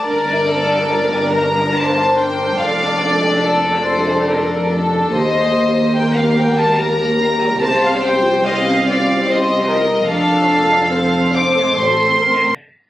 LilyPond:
<<
  \new Staff \with { instrumentName = "Violin section" } { \time 3/4 \key g \minor \tempo 4 = 72 d''4. bes''8 a''8 g''8 | f''8 d''2 r8 | ees''4 g''16 f''16 g''16 a''16 bes''4 | a''16 f''16 g''8 f''4 ees''4 |
f''4. d'''8 c'''4 | }
  \new Staff \with { instrumentName = "Violin section" } { \time 3/4 \key g \minor bes'8 a'8 bes'4 c''4 | d''4 a'8 c''8 bes'8 a'8 | c''4 bes'2 | c''4 ees''8 d''8 c''8 bes'8 |
a'4 c''2 | }
  \new Staff \with { instrumentName = "Viola section" } { \time 3/4 \key g \minor << { bes'2. | a'2. | g'2.~ | g'2. |
a'2 a'8 bes'8 | } \\ { d'2.~ | d'2. | bes2. | c'2. |
d'4 c'4 c'4 | } >> }
  \new Staff \with { instrumentName = "Cello section" } { \clef bass \time 3/4 \key g \minor g,2. | f,2. | ees,2. | c,2. |
f,2 a,4 | }
  \new Staff \with { instrumentName = "Double bass section" } { \clef bass \time 3/4 \key g \minor g,,2. | f,,2. | ees,2. | c,2. |
f,,2 a,,4 | }
>>